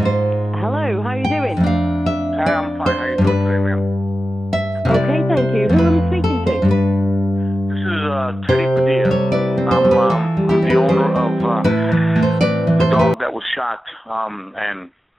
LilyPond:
\new Staff \with { instrumentName = "Nylon-string guitar" } { \time 2/4 \key f \dorian \tempo 4 = 74 << { c''4 r8 g''8 | \key c \major f''8 e''8 d''8 c''8 | b'4 r8 e''8 | d''8 c''8 b'8 a'16 c''16 |
b'4. r8 | <g' c''>8. <a' des''>16 <b' d''>8 <a' c''>16 <g' b'>16 | <f' a'>8 <e' g'>16 <g' b'>16 <g' c''>4 | <e' b'>8. <a' c''>16 <b' d''>8 <a' c''>16 <g' b'>16 | } \\ { <aes, aes f'>2 | <f, a d'>2 | <g, g d'>2 | <c g e'>4 <f, a f'>4 |
<g, g d'>2 | \tuplet 3/2 { c8 c'8 g8 e'8 c'8 g8 } | \tuplet 3/2 { e8 g8 c'8 g8 c'8 g8 } | \tuplet 3/2 { a,8 e8 a8 c'8 e8 a8 } | } >> }